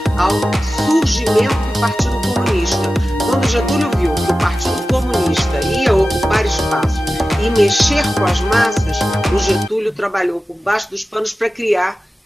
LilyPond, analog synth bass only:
\new Staff \with { instrumentName = "Analog synth bass" } { \clef bass \time 4/4 \key aes \major \tempo 4 = 124 aes,,16 r16 aes,16 aes,16 aes,,16 r16 aes,16 r16 aes,,16 r16 aes,16 aes,16 aes,,16 r16 aes,16 r16 | g,,16 r16 g,16 g,16 g,,16 r16 g,8 g,,8 g,16 g,16 g,,16 r16 g,16 r16 | f,,16 r16 f,16 f,16 f,,16 r16 f,16 r16 f,,16 r16 f,16 f,16 f,,16 r16 ees,,16 r16 | ees,16 r16 ees,,16 ees,,16 ees,16 r16 ees,,16 r16 ees,16 r16 ees,,16 ees,,16 ees,16 r16 aes,16 r16 |
aes,,16 r16 aes,16 aes,16 aes,,16 r16 aes,16 r16 aes,,16 r16 aes,16 aes,16 aes,,16 r16 aes,16 r16 | }